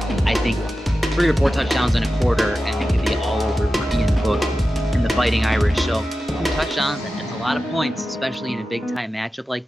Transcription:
Already playing: wobble bass G#1, synth drone G#3 D#4 A#4 B4
0.01 closed hi-hat, ride
0.10 snare
0.18 kick, closed hi-hat, ride
0.27 snare
0.35 snare, closed hi-hat, ride
0.44 snare
0.52 open hi-hat, ride
0.69 closed hi-hat, ride
0.78 snare
0.86 fm bass G#1, kick, snare, closed hi-hat, ride
1.03 snare, closed hi-hat, ride
1.12 snare, closed hi-hat
1.20 snare, open hi-hat, ride
1.29 closed hi-hat
1.37 wobble bass C#2, synth drone C#4 G#4 D#5 E5, kick, closed hi-hat, ride
1.45 snare
1.54 closed hi-hat, ride
1.62 snare
1.71 snare, closed hi-hat, ride
1.79 snare
1.88 fm bass G#1, kick, snare, closed hi-hat, open hi-hat, ride
1.96 snare
2.05 snare, closed hi-hat, ride
2.13 snare
2.22 kick, closed hi-hat, ride
2.39 wobble bass C#2, snare, closed hi-hat, ride
2.56 closed hi-hat, open hi-hat, ride
2.64 snare
2.73 closed hi-hat, ride
2.81 snare
2.89 kick, closed hi-hat, ride
2.98 snare
3.06 snare, closed hi-hat, ride
3.15 snare
3.23 open hi-hat, ride
3.40 closed hi-hat, ride
3.49 snare
3.57 kick, closed hi-hat, ride
3.74 fm bass C#2, snare, closed hi-hat, ride
3.83 snare
3.91 fm bass G#1, snare, closed hi-hat, open hi-hat, ride
4.00 snare
4.08 wobble bass C#2, kick, closed hi-hat, ride
4.17 snare
4.25 closed hi-hat, ride
4.33 snare
4.42 snare, closed hi-hat, ride
4.50 snare
4.59 fm bass G#1, kick, snare, closed hi-hat, open hi-hat, ride
4.67 snare
4.76 snare, closed hi-hat, ride
4.84 snare
4.93 kick, closed hi-hat, ride
5.10 fm bass C#2, snare, closed hi-hat, ride
5.27 closed hi-hat, open hi-hat, ride
5.35 snare
5.44 closed hi-hat, ride
5.52 snare
5.61 fm bass D#2, kick, closed hi-hat, ride
5.69 snare
5.78 snare, closed hi-hat, ride
5.86 snare
5.95 open hi-hat, ride
6.03 snare
6.11 closed hi-hat, ride
6.20 snare
6.28 wobble bass C#2, closed hi-hat, ride
6.45 snare, closed hi-hat, ride
6.54 snare
6.62 snare, closed hi-hat, open hi-hat, ride
6.71 snare, closed hi-hat
6.79 clean electric guitar G#3, synth drone G#3 D#4 A#4 B4, downlifter
7.13 clean electric guitar G#3
7.47 clean electric guitar B3
7.64 clean electric guitar D#4
7.81 clean electric guitar B3
7.98 clean electric guitar G#3
8.15 clean electric guitar G#3
8.49 clean electric guitar G#3
8.83 clean electric guitar B3

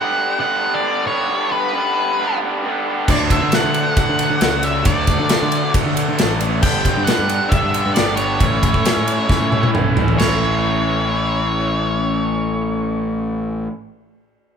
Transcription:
Already playing: overdriven electric guitar G2 D3 G3 B3 D4
0.00 lead electric guitar F#5
0.38 overdriven electric guitar G2 D3 G3 B3 D4, lead electric guitar F#5
0.60 overdriven electric guitar G3 B3 D4
0.74 lead electric guitar D5
0.82 overdriven electric guitar D3 G3 B3 D4
1.05 overdriven electric guitar G3 B3 D4, lead electric guitar C#5
1.28 overdriven electric guitar G2 D3 G3 B3 D4
1.51 overdriven electric guitar G3 B3 D4, lead electric guitar B4
1.73 overdriven electric guitar D3 G3 B3 D4
2.18 overdriven electric guitar G2 D3 G3 B3 D4
2.41 overdriven electric guitar G3 B3 D4
2.63 overdriven electric guitar D3 G3 B3 D4
2.85 overdriven electric guitar G3 B3 D4
3.08 picked electric bass D2, overdriven electric guitar D3 F#3 A3 D4, lead electric guitar D5, kick, crash
3.30 overdriven electric guitar F#3 A3 D4, lead electric guitar E5, kick, ride
3.43 picked electric bass D3
3.52 overdriven electric guitar D3 F#3 A3, lead electric guitar F#5, snare, ride
3.56 overdriven electric guitar D4
3.64 picked electric bass D3
3.74 ride
3.97 overdriven electric guitar D3 F#3 A3, lead electric guitar F#5, kick, ride
4.01 overdriven electric guitar D4
4.09 picked electric bass D3
4.18 overdriven electric guitar F#3 A3 D4, ride
4.30 picked electric bass D3
4.41 picked electric bass C#2, overdriven electric guitar D3 F#3 A3, snare, ride
4.45 overdriven electric guitar D4
4.63 overdriven electric guitar A3 D4, lead electric guitar E5, ride
4.67 overdriven electric guitar F#3
4.85 picked electric bass D2, overdriven electric guitar D3 F#3 A3 D4, lead electric guitar D5, kick, ride
5.07 overdriven electric guitar F#3 A3 D4, kick, ride
5.19 picked electric bass D3
5.29 overdriven electric guitar D3 F#3 A3 D4, snare, ride
5.42 picked electric bass D3
5.52 ride
5.73 overdriven electric guitar D3 F#3 A3 D4, kick, ride
5.86 picked electric bass D3
5.96 overdriven electric guitar F#3 A3 D4, ride
6.09 picked electric bass D3
6.18 picked electric bass A1, overdriven electric guitar D3 F#3 A3 D4, snare, ride
6.39 overdriven electric guitar A3 D4, ride
6.43 overdriven electric guitar F#3
6.63 picked electric bass G1, overdriven electric guitar G2 D3 G3 B3 D4, lead electric guitar G5, kick, crash
6.85 overdriven electric guitar G3 B3 D4, kick, ride
6.97 picked electric bass G2
7.05 overdriven electric guitar D3 G3, lead electric guitar F#5, snare, ride
7.09 overdriven electric guitar B3 D4
7.19 picked electric bass G2
7.29 ride
7.49 overdriven electric guitar G2 D3 G3, lead electric guitar E5, kick, ride
7.54 overdriven electric guitar B3 D4
7.64 picked electric bass G2
7.73 overdriven electric guitar G3 B3 D4, ride
7.86 picked electric bass G2
7.94 picked electric bass G1, overdriven electric guitar D3 G3 B3, lead electric guitar D5, snare, ride
7.99 overdriven electric guitar D4
8.16 overdriven electric guitar B3 D4, lead electric guitar C#5, ride
8.21 overdriven electric guitar G3
8.39 picked electric bass A1, overdriven electric guitar A2 E3 A3 C#4 E4, kick, ride
8.62 overdriven electric guitar A3 C#4 E4, kick, ride
8.74 picked electric bass A2, kick
8.84 overdriven electric guitar E3 A3 C#4 E4, snare, ride
8.97 picked electric bass A2
9.08 ride
9.28 overdriven electric guitar A2 E3 A3 C#4 E4, kick, snare
9.41 picked electric bass A2
9.50 overdriven electric guitar A3 C#4 E4, high tom
9.63 picked electric bass A2, high tom
9.73 overdriven electric guitar E3 A3 C#4 E4, mid tom
9.77 picked electric bass B1
9.95 picked electric bass A1, overdriven electric guitar A3 C#4 E4, floor tom
10.08 floor tom
10.16 overdriven electric guitar A2 E3 A3 C#4 E4, lead electric guitar C#5, crash
10.21 picked electric bass A1, snare

